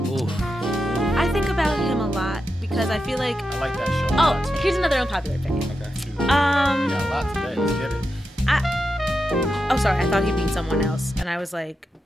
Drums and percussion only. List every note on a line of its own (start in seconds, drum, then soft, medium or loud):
0.04 hi-hat pedal medium
0.04 high tom soft
0.15 mid tom soft
0.27 snare medium
0.39 kick medium
0.39 crash medium
0.61 snare soft
0.73 hi-hat pedal soft
0.73 ride medium
0.95 ride medium
1.42 cross-stick medium
1.42 hi-hat pedal soft
1.42 ride medium
1.65 snare medium
1.65 ride medium
2.13 hi-hat pedal medium
2.13 ride medium
2.34 ride soft
2.47 ride medium
2.82 cross-stick medium
2.82 hi-hat pedal medium
2.82 ride medium
3.04 ride soft
3.17 ride medium
3.52 hi-hat pedal soft
3.52 ride medium
3.74 ride soft
3.86 ride medium
4.08 kick medium
4.08 ride medium
4.22 hi-hat pedal medium
4.44 ride soft
4.56 ride medium
4.91 hi-hat pedal medium
4.91 ride medium
5.13 ride soft
5.25 ride medium
5.48 kick medium
5.61 cross-stick medium
5.61 hi-hat pedal medium
5.61 ride medium
5.84 ride soft
5.96 ride medium
6.19 snare soft
6.31 hi-hat pedal medium
6.31 ride medium
6.52 ride soft
6.65 ride medium
6.88 snare soft
6.99 hi-hat pedal medium
6.99 ride medium
7.21 kick medium
7.21 ride soft
7.34 ride medium
7.68 snare soft
7.68 hi-hat pedal medium
7.68 ride medium
7.91 kick soft
7.91 ride soft
8.03 ride medium
8.25 ride soft
8.38 hi-hat pedal soft
8.38 ride medium
8.59 ride soft
8.72 ride medium
9.07 hi-hat pedal medium
9.07 ride medium
9.29 ride soft
9.42 ride medium
9.77 hi-hat pedal medium
9.77 ride medium
10.00 snare soft
10.12 ride medium
10.25 snare soft
10.36 snare soft
10.48 hi-hat pedal medium
10.48 ride medium
10.70 ride soft
10.82 ride medium
11.17 hi-hat pedal medium
11.17 ride medium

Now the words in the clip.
Oof, oof. I think about him a lot because I feel like. I like that show a Oh, lot too. here's another unpopular opinion. Okay. Shoot. Um. We got a lot today. Let's get it. I, oh, sorry. I thought he beat someone else, and I was like,